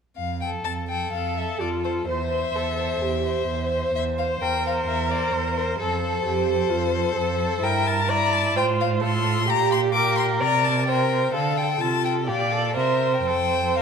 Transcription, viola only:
0, 0, Header, 1, 2, 480
1, 0, Start_track
1, 0, Key_signature, -1, "major"
1, 0, Tempo, 472069
1, 179, Time_signature, 4, 2, 24, 8
1, 4017, Tempo, 462606
1, 12657, Tempo, 494234
1, 14147, End_track
2, 0, Start_track
2, 0, Title_t, "Viola"
2, 0, Program_c, 0, 41
2, 1140, Note_on_c, 0, 69, 47
2, 1631, Note_on_c, 0, 65, 43
2, 1646, Note_off_c, 0, 69, 0
2, 2108, Note_off_c, 0, 65, 0
2, 2119, Note_on_c, 0, 72, 49
2, 2599, Note_on_c, 0, 69, 49
2, 2614, Note_off_c, 0, 72, 0
2, 3064, Note_on_c, 0, 67, 39
2, 3079, Note_off_c, 0, 69, 0
2, 3536, Note_off_c, 0, 67, 0
2, 3542, Note_on_c, 0, 72, 50
2, 4497, Note_on_c, 0, 70, 51
2, 4513, Note_off_c, 0, 72, 0
2, 5924, Note_off_c, 0, 70, 0
2, 5931, Note_on_c, 0, 69, 46
2, 6394, Note_off_c, 0, 69, 0
2, 6405, Note_on_c, 0, 67, 52
2, 6866, Note_on_c, 0, 65, 45
2, 6881, Note_off_c, 0, 67, 0
2, 7334, Note_off_c, 0, 65, 0
2, 7341, Note_on_c, 0, 69, 54
2, 7838, Note_on_c, 0, 70, 62
2, 7853, Note_off_c, 0, 69, 0
2, 8315, Note_on_c, 0, 74, 73
2, 8330, Note_off_c, 0, 70, 0
2, 8800, Note_on_c, 0, 72, 58
2, 8816, Note_off_c, 0, 74, 0
2, 9274, Note_on_c, 0, 69, 57
2, 9290, Note_off_c, 0, 72, 0
2, 9749, Note_off_c, 0, 69, 0
2, 9755, Note_on_c, 0, 67, 57
2, 10228, Note_off_c, 0, 67, 0
2, 10237, Note_on_c, 0, 70, 58
2, 10714, Note_on_c, 0, 74, 67
2, 10730, Note_off_c, 0, 70, 0
2, 11203, Note_on_c, 0, 72, 51
2, 11218, Note_off_c, 0, 74, 0
2, 11680, Note_on_c, 0, 69, 52
2, 11696, Note_off_c, 0, 72, 0
2, 12163, Note_off_c, 0, 69, 0
2, 12170, Note_on_c, 0, 65, 52
2, 12643, Note_off_c, 0, 65, 0
2, 12649, Note_on_c, 0, 74, 57
2, 13108, Note_off_c, 0, 74, 0
2, 13126, Note_on_c, 0, 72, 50
2, 13597, Note_off_c, 0, 72, 0
2, 13609, Note_on_c, 0, 72, 54
2, 14147, Note_off_c, 0, 72, 0
2, 14147, End_track
0, 0, End_of_file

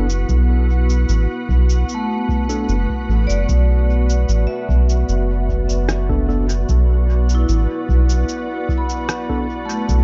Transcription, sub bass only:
0, 0, Header, 1, 2, 480
1, 0, Start_track
1, 0, Key_signature, 2, "minor"
1, 0, Tempo, 800000
1, 173, Time_signature, 4, 2, 24, 8
1, 6022, End_track
2, 0, Start_track
2, 0, Title_t, "Sub bass"
2, 0, Program_c, 0, 38
2, 0, Note_on_c, 0, 30, 97
2, 150, Note_off_c, 0, 30, 0
2, 174, Note_on_c, 0, 35, 93
2, 631, Note_off_c, 0, 35, 0
2, 653, Note_on_c, 0, 33, 92
2, 762, Note_off_c, 0, 33, 0
2, 893, Note_on_c, 0, 35, 91
2, 1105, Note_off_c, 0, 35, 0
2, 1612, Note_on_c, 0, 30, 87
2, 1722, Note_off_c, 0, 30, 0
2, 1851, Note_on_c, 0, 33, 96
2, 1962, Note_off_c, 0, 33, 0
2, 1976, Note_on_c, 0, 30, 88
2, 2078, Note_off_c, 0, 30, 0
2, 2093, Note_on_c, 0, 35, 92
2, 2551, Note_off_c, 0, 35, 0
2, 2571, Note_on_c, 0, 33, 93
2, 2681, Note_off_c, 0, 33, 0
2, 2813, Note_on_c, 0, 35, 94
2, 3025, Note_off_c, 0, 35, 0
2, 3052, Note_on_c, 0, 30, 97
2, 3990, Note_off_c, 0, 30, 0
2, 4014, Note_on_c, 0, 35, 93
2, 4471, Note_off_c, 0, 35, 0
2, 4492, Note_on_c, 0, 33, 96
2, 4602, Note_off_c, 0, 33, 0
2, 4734, Note_on_c, 0, 35, 95
2, 4946, Note_off_c, 0, 35, 0
2, 5934, Note_on_c, 0, 35, 94
2, 6022, Note_off_c, 0, 35, 0
2, 6022, End_track
0, 0, End_of_file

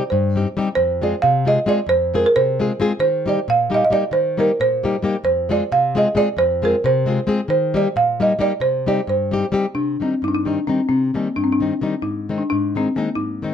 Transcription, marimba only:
0, 0, Header, 1, 2, 480
1, 0, Start_track
1, 0, Key_signature, -3, "minor"
1, 0, Tempo, 449102
1, 804, Time_signature, 5, 3, 24, 8
1, 8962, Tempo, 455235
1, 14396, End_track
2, 0, Start_track
2, 0, Title_t, "Marimba"
2, 0, Program_c, 0, 12
2, 108, Note_on_c, 0, 72, 74
2, 759, Note_off_c, 0, 72, 0
2, 805, Note_on_c, 0, 72, 97
2, 1100, Note_off_c, 0, 72, 0
2, 1104, Note_on_c, 0, 74, 74
2, 1305, Note_on_c, 0, 77, 106
2, 1329, Note_off_c, 0, 74, 0
2, 1576, Note_off_c, 0, 77, 0
2, 1580, Note_on_c, 0, 75, 91
2, 1778, Note_off_c, 0, 75, 0
2, 1805, Note_on_c, 0, 74, 98
2, 2019, Note_off_c, 0, 74, 0
2, 2022, Note_on_c, 0, 72, 110
2, 2302, Note_on_c, 0, 70, 82
2, 2308, Note_off_c, 0, 72, 0
2, 2330, Note_on_c, 0, 68, 68
2, 2354, Note_off_c, 0, 70, 0
2, 2395, Note_off_c, 0, 68, 0
2, 2419, Note_on_c, 0, 70, 96
2, 2521, Note_on_c, 0, 72, 110
2, 2527, Note_off_c, 0, 70, 0
2, 3195, Note_off_c, 0, 72, 0
2, 3208, Note_on_c, 0, 72, 100
2, 3472, Note_off_c, 0, 72, 0
2, 3518, Note_on_c, 0, 74, 88
2, 3713, Note_off_c, 0, 74, 0
2, 3739, Note_on_c, 0, 77, 96
2, 3849, Note_off_c, 0, 77, 0
2, 4001, Note_on_c, 0, 75, 91
2, 4024, Note_on_c, 0, 77, 68
2, 4041, Note_off_c, 0, 75, 0
2, 4079, Note_off_c, 0, 77, 0
2, 4110, Note_on_c, 0, 75, 82
2, 4198, Note_on_c, 0, 74, 103
2, 4205, Note_off_c, 0, 75, 0
2, 4412, Note_on_c, 0, 72, 98
2, 4414, Note_off_c, 0, 74, 0
2, 4702, Note_off_c, 0, 72, 0
2, 4704, Note_on_c, 0, 70, 80
2, 4926, Note_on_c, 0, 72, 98
2, 4927, Note_off_c, 0, 70, 0
2, 5594, Note_off_c, 0, 72, 0
2, 5607, Note_on_c, 0, 72, 93
2, 5898, Note_off_c, 0, 72, 0
2, 5898, Note_on_c, 0, 74, 88
2, 6101, Note_off_c, 0, 74, 0
2, 6117, Note_on_c, 0, 77, 97
2, 6379, Note_off_c, 0, 77, 0
2, 6392, Note_on_c, 0, 75, 89
2, 6600, Note_on_c, 0, 74, 99
2, 6602, Note_off_c, 0, 75, 0
2, 6814, Note_off_c, 0, 74, 0
2, 6824, Note_on_c, 0, 72, 110
2, 7079, Note_off_c, 0, 72, 0
2, 7108, Note_on_c, 0, 70, 84
2, 7204, Note_off_c, 0, 70, 0
2, 7329, Note_on_c, 0, 72, 105
2, 8005, Note_off_c, 0, 72, 0
2, 8017, Note_on_c, 0, 72, 93
2, 8303, Note_on_c, 0, 74, 79
2, 8304, Note_off_c, 0, 72, 0
2, 8516, Note_on_c, 0, 77, 93
2, 8526, Note_off_c, 0, 74, 0
2, 8755, Note_off_c, 0, 77, 0
2, 8787, Note_on_c, 0, 75, 86
2, 8994, Note_on_c, 0, 74, 95
2, 9001, Note_off_c, 0, 75, 0
2, 9204, Note_on_c, 0, 72, 89
2, 9211, Note_off_c, 0, 74, 0
2, 9485, Note_on_c, 0, 74, 80
2, 9495, Note_off_c, 0, 72, 0
2, 9710, Note_on_c, 0, 72, 73
2, 9715, Note_off_c, 0, 74, 0
2, 10353, Note_off_c, 0, 72, 0
2, 10399, Note_on_c, 0, 62, 82
2, 10663, Note_off_c, 0, 62, 0
2, 10688, Note_on_c, 0, 60, 63
2, 10915, Note_off_c, 0, 60, 0
2, 10918, Note_on_c, 0, 63, 85
2, 10961, Note_on_c, 0, 62, 70
2, 10972, Note_off_c, 0, 63, 0
2, 11029, Note_on_c, 0, 63, 84
2, 11030, Note_off_c, 0, 62, 0
2, 11151, Note_off_c, 0, 63, 0
2, 11153, Note_on_c, 0, 62, 67
2, 11373, Note_on_c, 0, 60, 74
2, 11380, Note_off_c, 0, 62, 0
2, 11588, Note_off_c, 0, 60, 0
2, 11601, Note_on_c, 0, 60, 78
2, 11865, Note_off_c, 0, 60, 0
2, 11882, Note_on_c, 0, 58, 60
2, 12101, Note_on_c, 0, 62, 79
2, 12114, Note_off_c, 0, 58, 0
2, 12180, Note_on_c, 0, 60, 68
2, 12186, Note_off_c, 0, 62, 0
2, 12263, Note_off_c, 0, 60, 0
2, 12271, Note_on_c, 0, 62, 82
2, 12799, Note_on_c, 0, 63, 75
2, 12817, Note_off_c, 0, 62, 0
2, 13172, Note_off_c, 0, 63, 0
2, 13174, Note_on_c, 0, 62, 62
2, 13287, Note_off_c, 0, 62, 0
2, 13300, Note_on_c, 0, 62, 85
2, 13572, Note_off_c, 0, 62, 0
2, 13585, Note_on_c, 0, 60, 65
2, 13779, Note_off_c, 0, 60, 0
2, 13789, Note_on_c, 0, 58, 67
2, 13991, Note_on_c, 0, 63, 78
2, 14010, Note_off_c, 0, 58, 0
2, 14396, Note_off_c, 0, 63, 0
2, 14396, End_track
0, 0, End_of_file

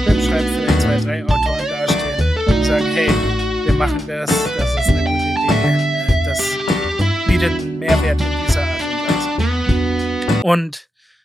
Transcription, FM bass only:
0, 0, Header, 1, 2, 480
1, 0, Start_track
1, 0, Key_signature, 1, "minor"
1, 0, Tempo, 600000
1, 73, Time_signature, 4, 2, 24, 8
1, 8338, End_track
2, 0, Start_track
2, 0, Title_t, "FM bass"
2, 0, Program_c, 0, 39
2, 72, Note_on_c, 0, 35, 86
2, 448, Note_off_c, 0, 35, 0
2, 555, Note_on_c, 0, 39, 99
2, 650, Note_off_c, 0, 39, 0
2, 674, Note_on_c, 0, 45, 88
2, 954, Note_off_c, 0, 45, 0
2, 1029, Note_on_c, 0, 35, 97
2, 1218, Note_off_c, 0, 35, 0
2, 1637, Note_on_c, 0, 35, 39
2, 1695, Note_off_c, 0, 35, 0
2, 1749, Note_on_c, 0, 39, 91
2, 1846, Note_off_c, 0, 39, 0
2, 1989, Note_on_c, 0, 35, 95
2, 2178, Note_off_c, 0, 35, 0
2, 2462, Note_on_c, 0, 33, 103
2, 2562, Note_off_c, 0, 33, 0
2, 2590, Note_on_c, 0, 33, 96
2, 2872, Note_off_c, 0, 33, 0
2, 2950, Note_on_c, 0, 35, 107
2, 3138, Note_off_c, 0, 35, 0
2, 3671, Note_on_c, 0, 35, 92
2, 3859, Note_off_c, 0, 35, 0
2, 3910, Note_on_c, 0, 40, 92
2, 4286, Note_off_c, 0, 40, 0
2, 4390, Note_on_c, 0, 45, 98
2, 4486, Note_off_c, 0, 45, 0
2, 4512, Note_on_c, 0, 50, 97
2, 4792, Note_off_c, 0, 50, 0
2, 4871, Note_on_c, 0, 40, 91
2, 5058, Note_off_c, 0, 40, 0
2, 5475, Note_on_c, 0, 40, 39
2, 5533, Note_off_c, 0, 40, 0
2, 5593, Note_on_c, 0, 43, 93
2, 5688, Note_off_c, 0, 43, 0
2, 5830, Note_on_c, 0, 40, 98
2, 6018, Note_off_c, 0, 40, 0
2, 6315, Note_on_c, 0, 38, 91
2, 6410, Note_off_c, 0, 38, 0
2, 6436, Note_on_c, 0, 38, 81
2, 6715, Note_off_c, 0, 38, 0
2, 6791, Note_on_c, 0, 40, 94
2, 6979, Note_off_c, 0, 40, 0
2, 7506, Note_on_c, 0, 40, 99
2, 7697, Note_off_c, 0, 40, 0
2, 7751, Note_on_c, 0, 40, 91
2, 8128, Note_off_c, 0, 40, 0
2, 8226, Note_on_c, 0, 45, 95
2, 8325, Note_off_c, 0, 45, 0
2, 8338, End_track
0, 0, End_of_file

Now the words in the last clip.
BIP schreibt, vielleicht zwei, drei Autoren dastehen, die sagen, hey, wir machen das, das ist eine gute Idee, äh, das bietet einen Mehrwert in dieser Art und Weise. Und